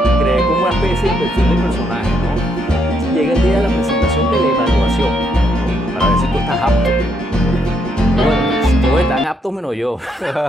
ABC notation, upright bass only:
X:1
M:4/4
L:1/8
Q:"Swing" 1/4=182
K:Bbmix
V:1 name="Upright bass" clef=bass
B,,,3 z F,,,3 z | B,,,3 z F,,,3 z | E,,3 z B,,,3 z | E,,3 z B,,,3 z |
B,,,3 z F,,,3 z | B,,,3 z F,,,3 z | F,,,3 z C,,3 z |]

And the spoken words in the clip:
Creé como una especie de perfil de personaje, ¿no? Llega el día de la presentación de la evaluación, ¿no? Para ver si tú estás apto. Y bueno, todos están aptos menos yo.